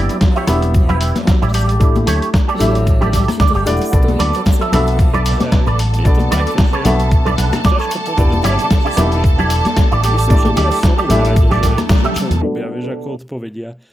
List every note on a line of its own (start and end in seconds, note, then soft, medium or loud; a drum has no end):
0.00 0.45 B3 medium
0.00 0.45 D4 medium
0.00 0.15 E4 loud
0.00 0.45 E4 medium
0.00 0.15 G4 medium
0.00 0.46 G4 medium
0.00 0.16 D5 loud
0.00 0.46 D5 medium
0.09 closed hi-hat soft
0.09 shaker soft
0.21 kick loud
0.21 snare loud
0.21 closed hi-hat soft
0.21 shaker soft
0.35 0.62 E4 medium
0.35 0.63 G4 medium
0.35 0.63 C#5 medium
0.35 closed hi-hat soft
0.35 shaker soft
0.47 1.11 E1 medium
0.47 1.52 B3 medium
0.47 1.53 D4 medium
0.47 1.53 E4 medium
0.47 1.53 G4 medium
0.47 1.53 E5 medium
0.47 cross-stick medium
0.47 open hi-hat loud
0.47 high conga medium
0.47 low conga medium
0.47 shaker medium
0.62 closed hi-hat soft
0.62 shaker soft
0.74 kick loud
0.74 closed hi-hat soft
0.74 shaker medium
0.88 1.15 E4 loud
0.88 1.16 G4 medium
0.88 1.16 B4 loud
0.88 closed hi-hat soft
0.88 low conga medium
0.88 shaker soft
1.01 open hi-hat loud
1.01 shaker medium
1.16 snare soft
1.16 closed hi-hat soft
1.16 high conga medium
1.16 shaker soft
1.27 kick loud
1.27 cross-stick medium
1.27 snare loud
1.27 closed hi-hat soft
1.27 shaker medium
1.41 1.77 A1 medium
1.41 1.54 E4 medium
1.41 1.52 G4 medium
1.41 1.53 D5 medium
1.41 closed hi-hat soft
1.41 shaker soft
1.53 1.97 G4 medium
1.53 1.98 A4 medium
1.53 1.98 D5 medium
1.53 open hi-hat loud
1.53 shaker medium
1.69 closed hi-hat soft
1.69 shaker soft
1.80 2.02 A1 medium
1.80 2.57 A3 medium
1.80 2.57 D4 medium
1.80 2.57 E4 medium
1.80 2.58 G4 medium
1.80 kick loud
1.80 closed hi-hat soft
1.80 shaker soft
1.95 closed hi-hat soft
1.95 high conga medium
1.95 shaker soft
2.06 2.19 D2 medium
2.06 2.28 G4 loud
2.06 2.28 A4 medium
2.06 2.28 C#5 loud
2.06 open hi-hat loud
2.06 low conga medium
2.06 shaker medium
2.22 closed hi-hat soft
2.22 shaker soft
2.34 kick loud
2.34 snare loud
2.34 closed hi-hat soft
2.34 shaker soft
2.48 2.75 G4 medium
2.48 2.75 A4 medium
2.48 2.75 D5 medium
2.48 closed hi-hat soft
2.48 shaker soft
2.59 3.09 A1 medium
2.59 3.64 A3 medium
2.59 3.64 D4 medium
2.59 3.64 E4 medium
2.59 3.64 G4 medium
2.59 3.64 E5 medium
2.59 open hi-hat loud
2.59 high conga medium
2.59 low conga medium
2.59 shaker medium
2.75 closed hi-hat soft
2.75 shaker soft
2.87 kick loud
2.87 closed hi-hat soft
2.87 shaker soft
3.01 3.28 G4 loud
3.01 3.28 A4 loud
3.01 3.28 D5 loud
3.01 closed hi-hat soft
3.01 low conga medium
3.01 shaker soft
3.13 3.25 A1 medium
3.13 kick medium
3.13 snare soft
3.13 open hi-hat loud
3.13 shaker medium
3.28 muted picked electric bass stroke soft
3.28 cross-stick medium
3.28 closed hi-hat soft
3.28 high conga medium
3.28 shaker soft
3.40 3.52 D2 medium
3.40 3.54 D5 medium
3.40 kick loud
3.40 snare loud
3.40 closed hi-hat soft
3.40 shaker soft
3.54 3.64 G1 medium
3.54 3.66 G4 medium
3.54 3.66 A4 medium
3.54 3.66 D5 medium
3.54 closed hi-hat soft
3.54 shaker soft
3.66 3.78 E1 medium
3.66 3.90 A3 medium
3.66 3.90 D4 medium
3.66 3.90 E4 medium
3.66 3.90 G4 medium
3.66 3.90 D5 medium
3.66 3.91 F#5 medium
3.66 open hi-hat loud
3.66 shaker medium
3.81 muted clean electric guitar stroke soft
3.81 closed hi-hat soft
3.81 shaker soft
3.92 4.15 B1 medium
3.92 4.69 B3 medium
3.92 4.70 D4 medium
3.92 4.70 F#4 medium
3.92 12.41 A4 medium
3.92 4.70 A4 medium
3.92 4.70 D5 medium
3.92 12.41 A5 medium
3.92 kick loud
3.92 closed hi-hat soft
3.92 shaker soft
4.08 closed hi-hat soft
4.08 high conga medium
4.08 shaker soft
4.19 4.31 D2 medium
4.19 4.40 A4 loud
4.19 4.40 B4 medium
4.19 4.40 D5 loud
4.19 open hi-hat loud
4.19 low conga medium
4.19 shaker medium
4.34 closed hi-hat soft
4.34 shaker soft
4.46 kick loud
4.46 snare loud
4.46 closed hi-hat soft
4.46 shaker soft
4.60 4.87 A4 medium
4.60 4.87 B4 medium
4.60 4.88 E5 medium
4.60 closed hi-hat soft
4.60 shaker soft
4.72 5.35 B1 medium
4.72 6.02 B3 medium
4.72 6.03 D4 medium
4.72 6.03 F#4 medium
4.72 6.03 A4 medium
4.72 6.03 E5 medium
4.72 cross-stick medium
4.72 open hi-hat loud
4.72 high conga medium
4.72 low conga medium
4.72 shaker medium
4.87 closed hi-hat soft
4.87 shaker soft
4.99 kick loud
4.99 closed hi-hat soft
4.99 shaker soft
5.13 5.40 A4 loud
5.13 5.40 B4 medium
5.13 5.41 D5 loud
5.13 closed hi-hat soft
5.13 low conga medium
5.13 shaker soft
5.26 open hi-hat loud
5.26 shaker medium
5.40 snare soft
5.40 closed hi-hat soft
5.40 high conga medium
5.40 shaker soft
5.52 kick loud
5.52 cross-stick medium
5.52 snare loud
5.52 closed hi-hat soft
5.52 shaker medium
5.66 6.01 A1 medium
5.66 5.79 A4 medium
5.66 5.79 B4 medium
5.66 5.79 D5 medium
5.66 closed hi-hat soft
5.66 shaker soft
5.79 open hi-hat loud
5.79 shaker medium
5.93 muted clean electric guitar stroke soft
5.93 closed hi-hat soft
5.93 shaker soft
6.05 6.27 B1 medium
6.05 6.82 B3 medium
6.05 6.82 D4 medium
6.05 6.82 F#4 medium
6.05 6.83 A4 medium
6.05 6.83 D5 medium
6.05 kick loud
6.05 closed hi-hat medium
6.05 shaker soft
6.19 closed hi-hat soft
6.19 high conga medium
6.19 shaker soft
6.31 6.44 D2 medium
6.31 6.52 A4 loud
6.31 6.52 B4 loud
6.31 6.53 D5 loud
6.31 open hi-hat medium
6.31 low conga medium
6.31 shaker medium
6.46 closed hi-hat soft
6.46 shaker soft
6.58 kick loud
6.58 snare loud
6.58 closed hi-hat soft
6.58 shaker soft
6.72 6.99 A4 medium
6.72 7.00 B4 medium
6.72 7.00 C#5 medium
6.72 closed hi-hat soft
6.72 shaker soft
6.84 7.34 B1 medium
6.84 8.15 B3 medium
6.84 8.15 D4 medium
6.84 8.15 F#4 medium
6.84 8.15 A4 medium
6.84 8.16 E5 medium
6.84 open hi-hat loud
6.84 high conga medium
6.84 low conga medium
6.84 shaker medium
6.99 closed hi-hat medium
6.99 shaker soft
7.11 kick loud
7.11 closed hi-hat soft
7.11 shaker soft
7.25 7.52 A4 loud
7.25 7.53 B4 loud
7.25 7.37 D5 loud
7.25 closed hi-hat soft
7.25 low conga medium
7.25 shaker soft
7.38 7.50 B1 medium
7.38 7.63 F#5 medium
7.38 snare soft
7.38 open hi-hat medium
7.38 shaker medium
7.53 cross-stick medium
7.53 closed hi-hat soft
7.53 high conga medium
7.53 shaker soft
7.64 7.80 D5 medium
7.64 kick loud
7.64 snare loud
7.64 closed hi-hat soft
7.64 shaker soft
7.79 7.91 A4 medium
7.79 7.91 B4 medium
7.79 7.92 C#5 medium
7.79 closed hi-hat soft
7.79 shaker soft
7.91 open hi-hat loud
7.91 shaker medium
8.05 muted clean electric guitar stroke soft
8.05 closed hi-hat soft
8.05 shaker soft
8.17 8.39 E1 medium
8.17 8.94 B3 medium
8.17 8.94 D4 medium
8.17 8.95 E4 medium
8.17 8.95 G4 medium
8.17 8.95 D5 medium
8.17 kick loud
8.17 closed hi-hat medium
8.17 shaker medium
8.32 closed hi-hat soft
8.32 high conga medium
8.32 shaker soft
8.43 8.56 G1 medium
8.43 8.65 E4 loud
8.43 8.65 G4 loud
8.43 8.65 D5 loud
8.43 open hi-hat medium
8.43 low conga medium
8.43 shaker medium
8.59 closed hi-hat medium
8.59 shaker soft
8.71 kick loud
8.71 snare loud
8.71 closed hi-hat medium
8.71 shaker medium
8.85 9.12 E4 medium
8.85 9.12 G4 medium
8.85 9.12 D5 medium
8.85 closed hi-hat soft
8.85 shaker soft
8.96 9.60 E1 medium
8.96 10.02 B3 medium
8.96 10.02 D4 medium
8.96 10.02 E4 medium
8.96 10.02 G4 medium
8.96 10.03 E5 medium
8.96 cross-stick medium
8.96 open hi-hat loud
8.96 high conga medium
8.96 low conga medium
8.96 shaker medium
9.12 closed hi-hat medium
9.12 shaker soft
9.24 kick loud
9.24 closed hi-hat medium
9.24 shaker soft
9.38 9.65 E4 loud
9.38 9.65 G4 loud
9.38 9.66 D5 loud
9.38 closed hi-hat soft
9.38 low conga medium
9.38 shaker soft
9.50 open hi-hat loud
9.50 shaker medium
9.65 snare soft
9.65 closed hi-hat soft
9.65 high conga medium
9.65 shaker soft
9.76 kick loud
9.76 cross-stick medium
9.76 snare loud
9.76 closed hi-hat medium
9.76 shaker medium
9.91 10.26 A1 medium
9.91 10.03 E4 medium
9.91 10.02 G4 medium
9.91 10.03 D5 medium
9.91 closed hi-hat soft
9.91 shaker soft
10.03 10.47 G4 medium
10.03 10.47 A4 medium
10.03 10.48 D5 medium
10.03 open hi-hat loud
10.03 shaker medium
10.18 closed hi-hat medium
10.18 shaker soft
10.29 10.52 A1 medium
10.29 11.06 A3 medium
10.29 11.07 D4 medium
10.29 11.07 E4 medium
10.29 11.07 G4 medium
10.29 11.07 D5 medium
10.29 kick loud
10.29 closed hi-hat medium
10.29 shaker soft
10.45 closed hi-hat soft
10.45 high conga medium
10.45 shaker soft
10.56 10.68 D2 loud
10.56 10.77 G4 loud
10.56 10.77 A4 loud
10.56 10.78 D5 loud
10.56 open hi-hat medium
10.56 low conga medium
10.56 shaker medium
10.71 closed hi-hat medium
10.71 shaker soft
10.83 kick loud
10.83 snare loud
10.83 closed hi-hat medium
10.83 shaker medium
10.97 11.24 G4 medium
10.97 11.25 A4 medium
10.97 11.25 D5 loud
10.97 closed hi-hat soft
10.97 shaker soft
11.09 11.59 A1 medium
11.09 12.39 A3 medium
11.09 12.39 D4 medium
11.09 12.40 E4 medium
11.09 12.40 G4 medium
11.09 12.40 E5 medium
11.09 open hi-hat loud
11.09 high conga medium
11.09 low conga medium
11.09 shaker medium
11.25 closed hi-hat medium
11.25 shaker soft
11.36 kick loud
11.36 closed hi-hat medium
11.36 shaker medium
11.50 11.77 G4 loud
11.50 11.78 A4 loud
11.50 11.78 D5 loud
11.50 closed hi-hat soft
11.50 low conga medium
11.50 shaker soft
11.63 11.75 A1 medium
11.63 kick medium
11.63 snare soft
11.63 open hi-hat loud
11.63 shaker medium
11.78 cross-stick medium
11.78 closed hi-hat medium
11.78 high conga loud
11.78 shaker soft
11.89 kick loud
11.89 snare loud
11.89 closed hi-hat medium
11.89 shaker medium
12.04 12.16 G4 medium
12.04 12.16 A4 medium
12.04 12.16 E5 medium
12.04 closed hi-hat soft
12.04 shaker soft
12.16 muted picked electric bass stroke soft
12.16 open hi-hat loud
12.16 shaker medium
12.30 12.40 E2 medium
12.30 muted clean electric guitar stroke soft
12.30 closed hi-hat medium
12.30 shaker soft
12.42 13.17 B3 medium
12.42 13.17 D4 medium
12.42 13.17 F#4 medium
12.42 12.63 A4 medium
12.42 13.17 A4 medium
12.42 12.63 B4 medium
12.42 12.63 D5 loud
12.42 13.17 D5 medium
12.42 13.17 A5 medium
12.69 open hi-hat medium
12.69 shaker medium
12.83 13.16 A4 medium
12.83 13.16 B4 medium
12.83 13.17 D5 medium
12.83 closed hi-hat soft
12.83 shaker soft
12.96 closed hi-hat soft
12.96 shaker soft
13.11 closed hi-hat soft